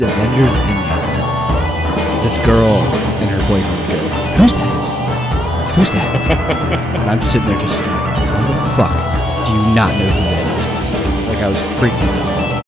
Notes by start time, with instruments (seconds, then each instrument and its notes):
Already playing: picked electric bass E2, overdriven electric guitar E3 B3 G4 B4, transistor combo organ D4 B4 G5 A5, lead electric guitar B4
0.07 overdriven electric guitar D4, snare, tambourine
0.19 floor tom
0.30 overdriven electric guitar G4
0.43 lead electric guitar C#5, floor tom
0.54 picked electric bass E3, overdriven electric guitar B4, lead electric guitar D5, kick
0.68 lead electric guitar C#5
0.79 overdriven electric guitar G4
0.90 floor tom
1.02 overdriven electric guitar A3, lead electric guitar B4, mid tom, tambourine
1.14 lead electric guitar C#5, floor tom
1.27 overdriven electric guitar D4
1.49 picked electric bass E2, overdriven electric guitar E3, transistor combo organ B5, kick, floor tom
1.53 lead electric guitar B4
1.85 floor tom
1.96 overdriven electric guitar D4, snare, tambourine
2.08 floor tom
2.21 overdriven electric guitar G4
2.33 floor tom
2.45 picked electric bass E3, overdriven electric guitar B4, kick
2.69 picked electric bass B2, overdriven electric guitar G4
2.80 floor tom
2.92 picked electric bass A2, overdriven electric guitar A3, snare, mid tom, tambourine
3.04 floor tom, mid tom
3.16 picked electric bass G2, overdriven electric guitar D4
3.39 picked electric bass G2, overdriven electric guitar G3 B3 D4 G4, transistor combo organ B4 D5 G5 B5, kick, floor tom, crash
3.53 tambourine
3.64 overdriven electric guitar B3 D4 G4, floor tom
3.77 tambourine
3.88 overdriven electric guitar G3 B3 D4 G4, snare, tambourine
4.11 overdriven electric guitar G3 B3 D4 G4, lead electric guitar A4, floor tom, mid tom, tambourine
4.23 lead electric guitar B4, floor tom, tambourine
4.35 picked electric bass G2, overdriven electric guitar G3 B3 D4 G4, lead electric guitar G4, kick, floor tom, tambourine
4.48 floor tom, tambourine
4.58 picked electric bass G2, overdriven electric guitar G3 B3 D4 G4, floor tom, tambourine
4.70 floor tom, mid tom, tambourine
4.83 overdriven electric guitar G3 B3 D4 G4, mid tom, tambourine
5.07 overdriven electric guitar B3 D4 G4, lead electric guitar A4, floor tom, mid tom, tambourine
5.31 picked electric bass E2, overdriven electric guitar E3 B3 E4 G4, lead electric guitar B4, transistor combo organ E5 F#5 G5, kick, floor tom
5.42 tambourine
5.55 overdriven electric guitar B3 E4 G4, floor tom
5.67 lead electric guitar D5, tambourine
5.79 overdriven electric guitar E3 B3 E4 G4, lead electric guitar E5, snare, tambourine
6.02 overdriven electric guitar E3 B3 E4 G4, floor tom, mid tom, tambourine
6.14 floor tom, tambourine
6.25 picked electric bass E2, overdriven electric guitar E3 B3 E4, kick, floor tom, tambourine
6.30 overdriven electric guitar G4
6.37 floor tom, tambourine
6.49 picked electric bass E2, overdriven electric guitar E3 B3 E4 G4, floor tom, tambourine
6.61 floor tom, mid tom, tambourine
6.74 overdriven electric guitar E3 B3 E4 G4, mid tom, tambourine
6.97 overdriven electric guitar E4 G4, floor tom, mid tom, tambourine
7.01 overdriven electric guitar B3
7.12 tambourine
7.21 picked electric bass D2, overdriven electric guitar D3 F#3 A3 D4 F#4, lead electric guitar A4, transistor combo organ D5 A5, kick, floor tom
7.25 transistor combo organ D6
7.34 tambourine
7.46 overdriven electric guitar A3 D4 F#4, lead electric guitar C#5, floor tom
7.58 tambourine
7.69 overdriven electric guitar F#3 A3 D4, lead electric guitar D5, snare, tambourine
7.74 overdriven electric guitar F#4, lead electric guitar E5
7.84 lead electric guitar D5
7.93 overdriven electric guitar F#3 A3 D4 F#4, floor tom, mid tom, tambourine
7.97 overdriven electric guitar D3
8.05 lead electric guitar E5, floor tom, tambourine
8.15 picked electric bass D2, lead electric guitar F#5, kick, floor tom, tambourine
8.19 overdriven electric guitar F#3 A3 D4 F#4
8.28 floor tom, tambourine
8.40 picked electric bass D2, overdriven electric guitar A3 D4 F#4, lead electric guitar D5, floor tom, tambourine
8.45 overdriven electric guitar D3 F#3, lead electric guitar C#5
8.53 lead electric guitar D5, floor tom, mid tom, tambourine
8.65 overdriven electric guitar F#3 A3, lead electric guitar E5, mid tom, tambourine
8.70 overdriven electric guitar D4 F#4
8.77 tambourine
8.88 picked electric bass E2, overdriven electric guitar G4, transistor combo organ G5 B5 E6, floor tom, mid tom, tambourine
8.92 overdriven electric guitar E3 B3 E4
9.01 lead electric guitar E5, tambourine
9.14 overdriven electric guitar E3 B3 E4 G4, lead electric guitar C#5, kick, floor tom
9.26 tambourine
9.37 overdriven electric guitar B3 E4 G4, floor tom
9.50 tambourine
9.62 overdriven electric guitar E3 B3 E4 G4, tambourine
9.85 overdriven electric guitar E3 B3 E4 G4, lead electric guitar B4, floor tom, mid tom, tambourine
9.98 floor tom, tambourine
10.09 picked electric bass E2, overdriven electric guitar E3 B3 E4 G4, lead electric guitar B4, kick, floor tom, tambourine
10.21 floor tom, tambourine
10.32 picked electric bass E2, overdriven electric guitar B3 E4 G4, floor tom, tambourine
10.37 overdriven electric guitar E3
10.45 floor tom, mid tom, tambourine
10.56 overdriven electric guitar E3 B3 E4, lead electric guitar A4, snare, mid tom, tambourine
10.61 overdriven electric guitar G4
10.81 overdriven electric guitar B3 E4 G4, kick, tambourine
10.93 snare
11.04 picked electric bass G2, overdriven electric guitar G3 B3 D4 G4, transistor combo organ D5 G5 D6, kick, floor tom
11.18 tambourine
11.29 overdriven electric guitar B3 D4 G4, floor tom
11.42 tambourine
11.53 overdriven electric guitar G3 B3 D4 G4, snare, tambourine
11.76 overdriven electric guitar G3 B3 D4 G4, floor tom, mid tom, tambourine
11.81 lead electric guitar A4
11.90 floor tom, tambourine
12.00 picked electric bass G2, overdriven electric guitar G3 B3 D4 G4, lead electric guitar B4, kick, floor tom, tambourine
12.13 floor tom, tambourine
12.24 picked electric bass G2, overdriven electric guitar G3 B3 D4 G4, lead electric guitar D5, floor tom
12.36 lead electric guitar E5, floor tom, mid tom, tambourine
12.48 overdriven electric guitar G3 B3 D4 G4, lead electric guitar E5, mid tom, tambourine